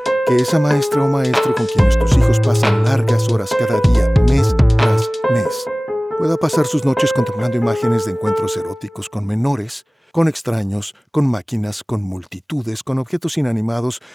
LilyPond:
<<
  \new Staff \with { instrumentName = "Upright piano" } { \time 4/4 \key a \minor \tempo 4 = 139 c''8 b'8 c''8 gis'8 a'4 a'4 | c''8 b'8 c''8 gis'8 a'4 b'4 | c''8 b'8 c''8 gis'8 a'4 a'4 | c''8 b'8 c''8 gis'8 a'4 b'4 |
c''8 b'8 c''8 gis'8 a'4 a'4 | r1 | r1 | }
  \new Staff \with { instrumentName = "808-style bass" } { \clef bass \time 4/4 \key a \minor r1 | a,,8. a,2. r16 | r8. a,,8. a,,8 a,16 a,,16 a,4 r8 | r1 |
r1 | r1 | r1 | }
  \new DrumStaff \with { instrumentName = "Drums" } \drummode { \time 4/4 hh8. hh16 hh8 ss16 hh16 r8. hh16 hc8 <hho ss>16 hh16 | <hh bd>8. bd16 r8 hh16 hh16 <hc hh>8 hh8 hh8 hh8 | hh8. <hh bd>16 hh8 bd16 hh16 r8 bd16 hh16 hc8 hh16 hh16 | r4 r4 r4 r4 |
r4 r4 r4 r4 | r4 r4 r4 r4 | r4 r4 r4 r4 | }
>>